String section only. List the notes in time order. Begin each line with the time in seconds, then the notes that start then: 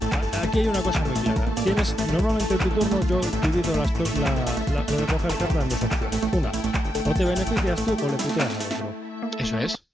Already playing: E4 A4 A5
2.53 E5
5.85 G5
8.81 E4
9.05 A4 E5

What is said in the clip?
Aquí hay una cosa muy clara. Tienes, normalmente tu turno yo divido las, la- la- lo de coger carta en dos opciones. Una, o te beneficias tú o le puteas al otro. Eso es.